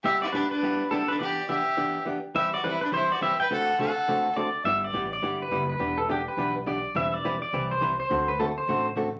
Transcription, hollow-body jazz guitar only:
X:1
M:4/4
L:1/8
Q:"Swing" 1/4=209
K:G
V:1 name="Hollow-body jazz guitar"
[G,B,EG] z [G,B,EG] z [G,B,EG] z [G,B,EG] z | [E,B,DG] z [E,B,DG] z [E,B,DG] z [E,B,DG] z | [E,G,CEB] z [E,G,CEB] z [E,G,CEB] z [E,G,CEB] z | [D,A,CFA] z [D,A,CFA] z [D,A,CFA] z [D,A,CFA] z |
[G,B,EG] z [G,B,EG] z [G,B,EG] z [G,B,EG] z | [E,B,DG] z [E,B,DG] z [E,B,DG] z [E,B,DG] z | [E,G,CEB] z [E,G,CEB] z [E,G,CEB] z [E,G,CEB] z | [D,A,CFA] z [D,A,CFA] z [D,A,CFA] z [D,A,CFA] z |]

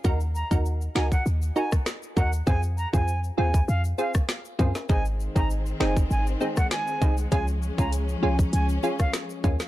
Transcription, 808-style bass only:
X:1
M:4/4
L:1/16
Q:1/4=99
K:Abmix
V:1 name="808-style bass" clef=bass
E,,3 E,,3 D,,2 E,,2 z4 E,,2 | F,,3 F,,3 E,,2 F,,2 z4 G,, z | A,,,3 A,,,3 G,,,2 A,,,2 z4 C,,2 | D,,3 D,,3 C,,2 D,,2 z4 E,, z |]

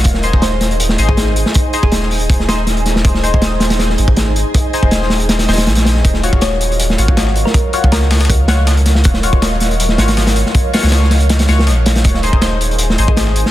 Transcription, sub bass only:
X:1
M:4/4
L:1/16
Q:1/4=160
K:Abmix
V:1 name="Sub bass" clef=bass
E,,,8- E,,,2 A,,,4- A,,, z | z3 E,,,12- E,,, | E,,,8- E,,,2 A,,,4- A,,, z | z3 E,,,6- E,,, E,,,2 B,,,4 |
E,,,8- E,,,2 A,,,4- A,,, z | z3 D,,12- D,, | E,,,8- E,,,2 A,,,4- A,,, z | z3 D,,6- D,, D,,2 B,,,4 |
E,,,8- E,,,2 A,,,4- A,,, z |]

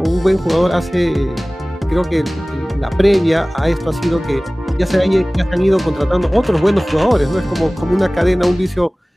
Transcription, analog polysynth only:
X:1
M:4/4
L:1/16
Q:1/4=136
K:Gm
V:1 name="Analog polysynth"
[CFA]3 [CFA]2 [CFA]3 z [CFA]2 [CFA]2 [CFA]3 | [EGB]3 [EGB]2 [EGB]3 z [EGB]2 [EGB]2 [EGB]3 | [DFB]3 [DFB]2 [DFB]3 z [DFB]2 [DFc]2 [DFB]3 | [DEc]3 [DEc]2 [DEc]3 z [DEc]2 [DEc]2 [DEc]3 |
[B,DGA] [B,DGc]4 z [B,DGA]6- [B,DGA] z3 |]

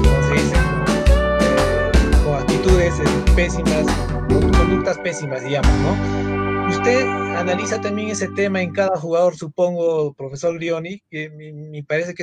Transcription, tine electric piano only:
X:1
M:4/4
L:1/16
Q:"Swing" 1/4=90
K:G
V:1 name="Tine electric piano"
z2 [A,CDFA] z3 [A,CDFA] z3 [A,CDFc] [A,CDFc] z2 [A,CDFA] [A,CDFA] | z2 [G,B,DFG] z3 [G,B,DFA] z3 [G,B,DFA] [G,B,DFA] z2 [G,B,DFG] [G,B,DFA] | [G,B,DF] z4 z [G,B,Df]8- [G,B,Df]2- | [G,B,Df]16 |]
V:2 name="Tine electric piano" clef=bass
D,6 z8 z2 | G,,6 z8 z2 | G,,2 z4 G,,8- G,,2- | G,,16 |]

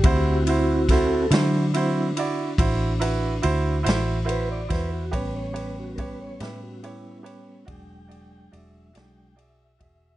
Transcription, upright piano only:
X:1
M:12/8
L:1/8
Q:3/8=47
K:D
V:1 name="Upright piano"
[EF=c] [EFc] [EFc] [EFc] [EFc] [EFd] [EFc] [EFB] [EFc] [EFc] [EFc] [EFc] | [GBc] [GBc] [GBc] [GBe] [GBc] [GBc] [F^Gd] [FGd] [FGd] [FGd] [FGd] [FGe] |]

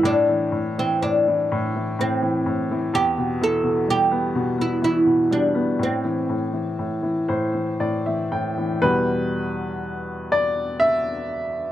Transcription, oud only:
X:1
M:3/4
L:1/16
Q:1/4=61
K:Am
V:1 name="Oud"
D3 C D4 C4 | G2 A2 G3 E E2 D2 | C8- C2 z2 | z12 |]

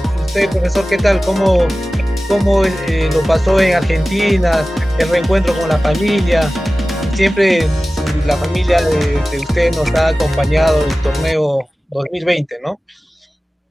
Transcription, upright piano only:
X:1
M:4/4
L:1/16
Q:"Swing 16ths" 1/4=127
K:Ebdor
V:1 name="Upright piano"
[E,EGBd] z2 [E,EGBd]2 z [F,EFAc]3 [F,EFAe]2 [F,EFAc] z [B,,DFAB]2 z | [B,,DFAB] z2 [B,,DFAB]2 z [D,DFAc]3 [D,DFAd]2 [D,DFAc] z [D,DFAc]2 z | [E,EGBd] z2 [E,EGBd]2 z [F,EFAc]2 [E,EFBc] z2 [E,EFBc]2 z [F,EFAc]2 | [E,EFBd] z2 [E,EFBd] [E,EFBd] z2 [E,EFBd] [E,EFBd] z [E,EFBd] z4 z |
[E,EGBd] z2 [E,EGBd]2 z [F,EFAc]3 [F,EFAe]2 [F,EFAc] z [EFAc] z2 | [B,,DFAB] z2 [B,,DFAB]2 z [D,DFAc]3 [D,DFAd]2 [D,DFAc] z [D,DFAc] z2 |]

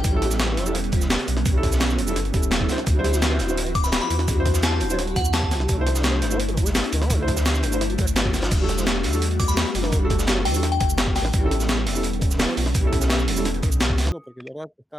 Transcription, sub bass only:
X:1
M:4/4
L:1/16
Q:1/4=170
K:Ador
V:1 name="Sub bass" clef=bass
A,,,6 E,,,6- E,,, z B,,,2- | B,,,6 E,,,2 G,,,2 E,,,4 z2 | D,,6 D,,,6- D,,, z E,,2- | E,,6 D,,,4 E,,4 C,,2 |
C,,6 G,,,6- G,,, z D,,2- | D,,6 G,,,4 A,,, G,,,4- G,,, | E,,,6 E,,6- E,, z F,,,2- | F,,,6 E,,4 F,,,4 A,,,2 |
A,,,6 E,,,6- E,,, z B,,,2- | B,,,6 E,,,4 B,,,4 D,,2 |]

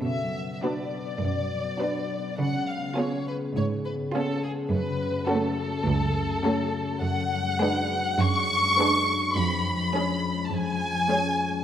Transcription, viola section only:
X:1
M:4/4
L:1/8
Q:1/4=103
K:C#phr
V:1 name="Viola section"
z2 [B,D]2 z2 [B,D]2 | z2 [B,C]2 z2 [B,C]2 | z2 [A,C]2 z2 [A,C]2 | z2 [G,D]2 z2 [G,D]2 |
z2 [G,C]2 z2 [G,C]2 |]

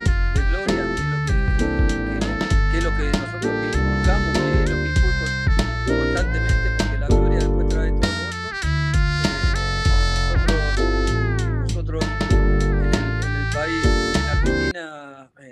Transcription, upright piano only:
X:1
M:4/4
L:1/8
Q:"Swing 16ths" 1/4=98
K:Gdor
V:1 name="Upright piano"
z2 [F,A,CEG] z2 [E,B,CDA]3 | z3 [G,B,DFA]3 [G,B,DFc] z | z3 [G,CDEB] z3 [G,B,DFA]- | [G,B,DFA]2 z6 |
z3 [G,CEFA]3 z2 | [G,B,DFA]3 z2 [G,B,DFA] z [E,B,CDG] |]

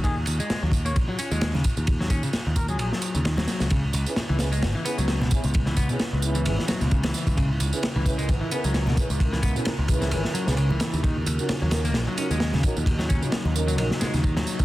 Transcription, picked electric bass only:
X:1
M:4/4
L:1/16
Q:"Swing 16ths" 1/4=131
K:C#dor
V:1 name="Picked electric bass" clef=bass
D,,2 D,, z2 D,,3 A,,, z2 D,,3 z D,,- | D,,2 D,, z2 D,,3 A,,, z2 D,,3 z C,,- | C,,2 C,, z2 C,,3 G,,, z2 C,,3 z C,,- | C,,2 C,, z2 C,,3 G,,, z2 C,,3 z C,,- |
C,,2 C,, z2 C,,3 G,,, z2 C,,3 z C,,- | C,,2 C,, z2 C,,3 G,,, z2 C,,3 z D,,- | D,,2 D,, z2 D,,3 A,,, z2 D,,3 z D,,- | D,,2 D,, z2 D,,3 A,,, z2 D,,3 z D,, |]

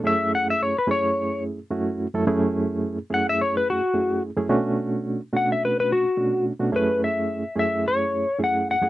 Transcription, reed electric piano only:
X:1
M:4/4
L:1/16
Q:"Swing 16ths" 1/4=108
K:F#m
V:1 name="Reed electric piano"
[F,,A,CEG]4- [F,,A,CEG] z [F,,A,CEG]4- [F,,A,CEG] z [F,,A,CEF]2 z [F,,A,CEA] | [F,,A,CEG]4- [F,,A,CEG] z [F,,A,CEG]4- [F,,A,CEG] z [F,,A,CEG]2 z [F,,A,CEG] | [B,,A,CDF]4- [B,,A,CDF] z [B,,A,CDF]4- [B,,A,CDF] z [B,,A,CDF]2 z [B,,A,CDF] | [F,,A,CEG]4- [F,,A,CEG] z [F,,A,CEG]4- [F,,A,CEG] z [F,,A,CEG]2 z [F,,A,CEG] |]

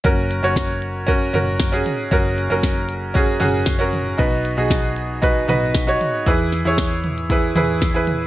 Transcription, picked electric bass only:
X:1
M:4/4
L:1/16
Q:1/4=116
K:F#mix
V:1 name="Picked electric bass" clef=bass
F,,,3 F,,,6- F,,, F,,,4 z2 | F,,,3 F,,,6- F,,, F,,,6 | B,,,3 B,,,6- B,,, B,,,4 z2 | E,,3 E,,6- E,, E,,6 |]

